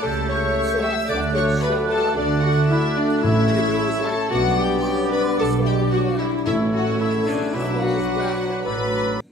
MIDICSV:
0, 0, Header, 1, 12, 480
1, 0, Start_track
1, 0, Key_signature, 2, "major"
1, 0, Tempo, 537634
1, 21, Time_signature, 4, 2, 24, 8
1, 6741, Tempo, 558140
1, 8164, End_track
2, 0, Start_track
2, 0, Title_t, "Flute section"
2, 0, Program_c, 0, 73
2, 25, Note_on_c, 0, 91, 81
2, 982, Note_off_c, 0, 91, 0
2, 987, Note_on_c, 0, 90, 75
2, 1924, Note_off_c, 0, 90, 0
2, 1935, Note_on_c, 0, 90, 80
2, 2874, Note_off_c, 0, 90, 0
2, 2893, Note_on_c, 0, 88, 77
2, 3648, Note_off_c, 0, 88, 0
2, 3856, Note_on_c, 0, 86, 84
2, 5742, Note_off_c, 0, 86, 0
2, 5773, Note_on_c, 0, 88, 74
2, 6240, Note_off_c, 0, 88, 0
2, 6251, Note_on_c, 0, 88, 67
2, 6726, Note_off_c, 0, 88, 0
2, 6737, Note_on_c, 0, 86, 64
2, 7684, Note_off_c, 0, 86, 0
2, 7694, Note_on_c, 0, 86, 62
2, 8164, Note_off_c, 0, 86, 0
2, 8164, End_track
3, 0, Start_track
3, 0, Title_t, "Violin section"
3, 0, Program_c, 1, 48
3, 20, Note_on_c, 1, 81, 97
3, 261, Note_off_c, 1, 81, 0
3, 262, Note_on_c, 1, 85, 85
3, 742, Note_off_c, 1, 85, 0
3, 747, Note_on_c, 1, 88, 96
3, 979, Note_on_c, 1, 86, 96
3, 983, Note_off_c, 1, 88, 0
3, 1050, Note_off_c, 1, 86, 0
3, 1221, Note_on_c, 1, 85, 102
3, 1292, Note_off_c, 1, 85, 0
3, 1456, Note_on_c, 1, 83, 94
3, 1527, Note_off_c, 1, 83, 0
3, 1696, Note_on_c, 1, 81, 97
3, 1927, Note_off_c, 1, 81, 0
3, 1929, Note_on_c, 1, 74, 92
3, 2163, Note_off_c, 1, 74, 0
3, 2165, Note_on_c, 1, 78, 94
3, 2398, Note_on_c, 1, 76, 93
3, 2406, Note_off_c, 1, 78, 0
3, 2639, Note_off_c, 1, 76, 0
3, 2650, Note_on_c, 1, 74, 90
3, 2886, Note_on_c, 1, 76, 106
3, 2891, Note_off_c, 1, 74, 0
3, 3597, Note_off_c, 1, 76, 0
3, 3610, Note_on_c, 1, 81, 94
3, 3852, Note_off_c, 1, 81, 0
3, 3859, Note_on_c, 1, 78, 106
3, 4091, Note_off_c, 1, 78, 0
3, 4100, Note_on_c, 1, 79, 85
3, 4576, Note_off_c, 1, 79, 0
3, 4576, Note_on_c, 1, 83, 96
3, 4647, Note_off_c, 1, 83, 0
3, 4819, Note_on_c, 1, 81, 96
3, 4890, Note_off_c, 1, 81, 0
3, 5056, Note_on_c, 1, 79, 96
3, 5128, Note_off_c, 1, 79, 0
3, 5292, Note_on_c, 1, 78, 82
3, 5363, Note_off_c, 1, 78, 0
3, 5524, Note_on_c, 1, 76, 82
3, 5595, Note_off_c, 1, 76, 0
3, 5772, Note_on_c, 1, 76, 98
3, 5843, Note_off_c, 1, 76, 0
3, 6016, Note_on_c, 1, 78, 86
3, 6252, Note_off_c, 1, 78, 0
3, 6263, Note_on_c, 1, 76, 84
3, 6496, Note_off_c, 1, 76, 0
3, 6500, Note_on_c, 1, 74, 77
3, 6737, Note_on_c, 1, 76, 83
3, 6741, Note_off_c, 1, 74, 0
3, 6973, Note_off_c, 1, 76, 0
3, 6973, Note_on_c, 1, 78, 92
3, 7678, Note_off_c, 1, 78, 0
3, 7694, Note_on_c, 1, 83, 94
3, 8164, Note_off_c, 1, 83, 0
3, 8164, End_track
4, 0, Start_track
4, 0, Title_t, "Oboe"
4, 0, Program_c, 2, 68
4, 28, Note_on_c, 2, 76, 68
4, 948, Note_off_c, 2, 76, 0
4, 982, Note_on_c, 2, 74, 69
4, 1911, Note_off_c, 2, 74, 0
4, 1924, Note_on_c, 2, 74, 71
4, 2884, Note_on_c, 2, 73, 75
4, 2897, Note_off_c, 2, 74, 0
4, 3842, Note_off_c, 2, 73, 0
4, 3847, Note_on_c, 2, 74, 77
4, 5492, Note_off_c, 2, 74, 0
4, 5771, Note_on_c, 2, 73, 60
4, 6221, Note_off_c, 2, 73, 0
4, 6257, Note_on_c, 2, 73, 69
4, 6745, Note_on_c, 2, 71, 65
4, 6758, Note_off_c, 2, 73, 0
4, 7686, Note_off_c, 2, 71, 0
4, 7691, Note_on_c, 2, 69, 55
4, 8164, Note_off_c, 2, 69, 0
4, 8164, End_track
5, 0, Start_track
5, 0, Title_t, "Clarinet"
5, 0, Program_c, 3, 71
5, 20, Note_on_c, 3, 69, 84
5, 254, Note_off_c, 3, 69, 0
5, 259, Note_on_c, 3, 73, 73
5, 731, Note_off_c, 3, 73, 0
5, 740, Note_on_c, 3, 76, 88
5, 847, Note_off_c, 3, 76, 0
5, 974, Note_on_c, 3, 74, 79
5, 1082, Note_off_c, 3, 74, 0
5, 1212, Note_on_c, 3, 73, 77
5, 1446, Note_off_c, 3, 73, 0
5, 1450, Note_on_c, 3, 71, 83
5, 1557, Note_off_c, 3, 71, 0
5, 1692, Note_on_c, 3, 69, 81
5, 1934, Note_on_c, 3, 62, 82
5, 1947, Note_off_c, 3, 69, 0
5, 2164, Note_off_c, 3, 62, 0
5, 2169, Note_on_c, 3, 66, 73
5, 2277, Note_off_c, 3, 66, 0
5, 2417, Note_on_c, 3, 64, 81
5, 2649, Note_off_c, 3, 64, 0
5, 2658, Note_on_c, 3, 62, 85
5, 2889, Note_on_c, 3, 64, 86
5, 2903, Note_off_c, 3, 62, 0
5, 3608, Note_off_c, 3, 64, 0
5, 3613, Note_on_c, 3, 69, 80
5, 3840, Note_off_c, 3, 69, 0
5, 3846, Note_on_c, 3, 66, 85
5, 3955, Note_off_c, 3, 66, 0
5, 4089, Note_on_c, 3, 67, 65
5, 4561, Note_off_c, 3, 67, 0
5, 4572, Note_on_c, 3, 71, 92
5, 4809, Note_off_c, 3, 71, 0
5, 4813, Note_on_c, 3, 69, 83
5, 4922, Note_off_c, 3, 69, 0
5, 5048, Note_on_c, 3, 67, 76
5, 5288, Note_on_c, 3, 66, 83
5, 5302, Note_off_c, 3, 67, 0
5, 5518, Note_off_c, 3, 66, 0
5, 5524, Note_on_c, 3, 64, 76
5, 5766, Note_off_c, 3, 64, 0
5, 5774, Note_on_c, 3, 64, 77
5, 5883, Note_off_c, 3, 64, 0
5, 6013, Note_on_c, 3, 66, 64
5, 6122, Note_off_c, 3, 66, 0
5, 6250, Note_on_c, 3, 64, 76
5, 6496, Note_on_c, 3, 62, 72
5, 6509, Note_off_c, 3, 64, 0
5, 6727, Note_on_c, 3, 64, 73
5, 6740, Note_off_c, 3, 62, 0
5, 6963, Note_off_c, 3, 64, 0
5, 6968, Note_on_c, 3, 66, 71
5, 7432, Note_off_c, 3, 66, 0
5, 7685, Note_on_c, 3, 71, 76
5, 8142, Note_off_c, 3, 71, 0
5, 8164, End_track
6, 0, Start_track
6, 0, Title_t, "Viola section"
6, 0, Program_c, 4, 48
6, 19, Note_on_c, 4, 69, 87
6, 260, Note_off_c, 4, 69, 0
6, 261, Note_on_c, 4, 73, 84
6, 740, Note_on_c, 4, 76, 82
6, 741, Note_off_c, 4, 73, 0
6, 979, Note_off_c, 4, 76, 0
6, 983, Note_on_c, 4, 74, 88
6, 1055, Note_off_c, 4, 74, 0
6, 1216, Note_on_c, 4, 73, 80
6, 1448, Note_off_c, 4, 73, 0
6, 1461, Note_on_c, 4, 71, 75
6, 1533, Note_off_c, 4, 71, 0
6, 1693, Note_on_c, 4, 69, 82
6, 1925, Note_off_c, 4, 69, 0
6, 1935, Note_on_c, 4, 62, 84
6, 2006, Note_off_c, 4, 62, 0
6, 2173, Note_on_c, 4, 66, 73
6, 2245, Note_off_c, 4, 66, 0
6, 2411, Note_on_c, 4, 64, 76
6, 2483, Note_off_c, 4, 64, 0
6, 2651, Note_on_c, 4, 62, 84
6, 2886, Note_off_c, 4, 62, 0
6, 2896, Note_on_c, 4, 64, 85
6, 3609, Note_on_c, 4, 69, 83
6, 3616, Note_off_c, 4, 64, 0
6, 3851, Note_off_c, 4, 69, 0
6, 3852, Note_on_c, 4, 66, 94
6, 3923, Note_off_c, 4, 66, 0
6, 4090, Note_on_c, 4, 67, 73
6, 4561, Note_off_c, 4, 67, 0
6, 4562, Note_on_c, 4, 71, 81
6, 4801, Note_on_c, 4, 69, 86
6, 4809, Note_off_c, 4, 71, 0
6, 5048, Note_on_c, 4, 67, 79
6, 5049, Note_off_c, 4, 69, 0
6, 5286, Note_on_c, 4, 66, 76
6, 5287, Note_off_c, 4, 67, 0
6, 5524, Note_on_c, 4, 64, 71
6, 5531, Note_off_c, 4, 66, 0
6, 5595, Note_off_c, 4, 64, 0
6, 5766, Note_on_c, 4, 64, 84
6, 5837, Note_off_c, 4, 64, 0
6, 6010, Note_on_c, 4, 66, 75
6, 6249, Note_off_c, 4, 66, 0
6, 6250, Note_on_c, 4, 64, 72
6, 6489, Note_off_c, 4, 64, 0
6, 6496, Note_on_c, 4, 62, 69
6, 6734, Note_off_c, 4, 62, 0
6, 6736, Note_on_c, 4, 64, 70
6, 6968, Note_off_c, 4, 64, 0
6, 6973, Note_on_c, 4, 66, 73
6, 7692, Note_off_c, 4, 66, 0
6, 7695, Note_on_c, 4, 71, 87
6, 8164, Note_off_c, 4, 71, 0
6, 8164, End_track
7, 0, Start_track
7, 0, Title_t, "Violin section"
7, 0, Program_c, 5, 48
7, 20, Note_on_c, 5, 69, 73
7, 91, Note_off_c, 5, 69, 0
7, 258, Note_on_c, 5, 73, 91
7, 730, Note_off_c, 5, 73, 0
7, 738, Note_on_c, 5, 76, 81
7, 974, Note_off_c, 5, 76, 0
7, 974, Note_on_c, 5, 74, 93
7, 1201, Note_on_c, 5, 73, 87
7, 1214, Note_off_c, 5, 74, 0
7, 1273, Note_off_c, 5, 73, 0
7, 1447, Note_on_c, 5, 71, 84
7, 1682, Note_off_c, 5, 71, 0
7, 1685, Note_on_c, 5, 69, 91
7, 1925, Note_on_c, 5, 62, 78
7, 1926, Note_off_c, 5, 69, 0
7, 2161, Note_on_c, 5, 66, 78
7, 2166, Note_off_c, 5, 62, 0
7, 2399, Note_off_c, 5, 66, 0
7, 2402, Note_on_c, 5, 64, 73
7, 2641, Note_off_c, 5, 64, 0
7, 2656, Note_on_c, 5, 62, 67
7, 2727, Note_off_c, 5, 62, 0
7, 2896, Note_on_c, 5, 64, 98
7, 3601, Note_off_c, 5, 64, 0
7, 3608, Note_on_c, 5, 69, 89
7, 3851, Note_off_c, 5, 69, 0
7, 3859, Note_on_c, 5, 66, 90
7, 4094, Note_on_c, 5, 67, 73
7, 4095, Note_off_c, 5, 66, 0
7, 4571, Note_on_c, 5, 71, 77
7, 4573, Note_off_c, 5, 67, 0
7, 4809, Note_on_c, 5, 69, 83
7, 4814, Note_off_c, 5, 71, 0
7, 4881, Note_off_c, 5, 69, 0
7, 5041, Note_on_c, 5, 67, 81
7, 5283, Note_off_c, 5, 67, 0
7, 5284, Note_on_c, 5, 66, 81
7, 5525, Note_off_c, 5, 66, 0
7, 5528, Note_on_c, 5, 64, 81
7, 5759, Note_off_c, 5, 64, 0
7, 5770, Note_on_c, 5, 64, 76
7, 6010, Note_off_c, 5, 64, 0
7, 6013, Note_on_c, 5, 66, 80
7, 6250, Note_off_c, 5, 66, 0
7, 6256, Note_on_c, 5, 64, 68
7, 6489, Note_on_c, 5, 62, 59
7, 6497, Note_off_c, 5, 64, 0
7, 6730, Note_off_c, 5, 62, 0
7, 6735, Note_on_c, 5, 64, 75
7, 6968, Note_off_c, 5, 64, 0
7, 6975, Note_on_c, 5, 66, 74
7, 7693, Note_off_c, 5, 66, 0
7, 7697, Note_on_c, 5, 71, 77
7, 8164, Note_off_c, 5, 71, 0
7, 8164, End_track
8, 0, Start_track
8, 0, Title_t, "French horn section"
8, 0, Program_c, 6, 60
8, 0, Note_on_c, 6, 57, 66
8, 31, Note_on_c, 6, 67, 65
8, 966, Note_off_c, 6, 67, 0
8, 983, Note_on_c, 6, 66, 68
8, 1783, Note_off_c, 6, 57, 0
8, 1935, Note_on_c, 6, 57, 75
8, 2891, Note_off_c, 6, 66, 0
8, 2892, Note_on_c, 6, 61, 71
8, 3820, Note_off_c, 6, 57, 0
8, 3855, Note_off_c, 6, 61, 0
8, 3859, Note_on_c, 6, 62, 78
8, 3863, Note_on_c, 6, 55, 73
8, 5744, Note_off_c, 6, 62, 0
8, 5746, Note_off_c, 6, 55, 0
8, 5785, Note_on_c, 6, 57, 72
8, 5786, Note_on_c, 6, 61, 71
8, 6724, Note_off_c, 6, 57, 0
8, 6725, Note_off_c, 6, 61, 0
8, 6741, Note_on_c, 6, 54, 64
8, 6741, Note_on_c, 6, 62, 64
8, 8132, Note_off_c, 6, 54, 0
8, 8132, Note_off_c, 6, 62, 0
8, 8164, End_track
9, 0, Start_track
9, 0, Title_t, "Bassoon"
9, 0, Program_c, 7, 70
9, 27, Note_on_c, 7, 57, 69
9, 947, Note_off_c, 7, 57, 0
9, 981, Note_on_c, 7, 57, 75
9, 1910, Note_off_c, 7, 57, 0
9, 1932, Note_on_c, 7, 57, 79
9, 2872, Note_off_c, 7, 57, 0
9, 2894, Note_on_c, 7, 57, 75
9, 3854, Note_on_c, 7, 59, 86
9, 3867, Note_off_c, 7, 57, 0
9, 5529, Note_off_c, 7, 59, 0
9, 5778, Note_on_c, 7, 57, 73
9, 6225, Note_off_c, 7, 57, 0
9, 6257, Note_on_c, 7, 57, 68
9, 6739, Note_on_c, 7, 54, 65
9, 6752, Note_off_c, 7, 57, 0
9, 7686, Note_off_c, 7, 54, 0
9, 7691, Note_on_c, 7, 54, 59
9, 8164, Note_off_c, 7, 54, 0
9, 8164, End_track
10, 0, Start_track
10, 0, Title_t, "Cello section"
10, 0, Program_c, 8, 48
10, 24, Note_on_c, 8, 49, 78
10, 423, Note_off_c, 8, 49, 0
10, 985, Note_on_c, 8, 50, 73
10, 1377, Note_off_c, 8, 50, 0
10, 1931, Note_on_c, 8, 50, 89
10, 2329, Note_off_c, 8, 50, 0
10, 2891, Note_on_c, 8, 45, 77
10, 3292, Note_off_c, 8, 45, 0
10, 3853, Note_on_c, 8, 47, 87
10, 4251, Note_off_c, 8, 47, 0
10, 4811, Note_on_c, 8, 47, 71
10, 5213, Note_off_c, 8, 47, 0
10, 5776, Note_on_c, 8, 45, 80
10, 6177, Note_off_c, 8, 45, 0
10, 6743, Note_on_c, 8, 47, 72
10, 7134, Note_off_c, 8, 47, 0
10, 7693, Note_on_c, 8, 45, 69
10, 8099, Note_off_c, 8, 45, 0
10, 8164, End_track
11, 0, Start_track
11, 0, Title_t, "Timpani"
11, 0, Program_c, 10, 47
11, 2894, Note_on_c, 10, 45, 85
11, 3579, Note_off_c, 10, 45, 0
11, 5773, Note_on_c, 10, 45, 86
11, 6460, Note_off_c, 10, 45, 0
11, 8164, End_track
12, 0, Start_track
12, 0, Title_t, "Double bass section"
12, 0, Program_c, 11, 48
12, 27, Note_on_c, 11, 37, 72
12, 424, Note_off_c, 11, 37, 0
12, 983, Note_on_c, 11, 38, 79
12, 1376, Note_off_c, 11, 38, 0
12, 1933, Note_on_c, 11, 38, 80
12, 2330, Note_off_c, 11, 38, 0
12, 2891, Note_on_c, 11, 33, 83
12, 3292, Note_off_c, 11, 33, 0
12, 3856, Note_on_c, 11, 35, 81
12, 4253, Note_off_c, 11, 35, 0
12, 4809, Note_on_c, 11, 35, 76
12, 5212, Note_off_c, 11, 35, 0
12, 5770, Note_on_c, 11, 33, 82
12, 6175, Note_off_c, 11, 33, 0
12, 6737, Note_on_c, 11, 35, 75
12, 7131, Note_off_c, 11, 35, 0
12, 7693, Note_on_c, 11, 33, 61
12, 8099, Note_off_c, 11, 33, 0
12, 8164, End_track
0, 0, End_of_file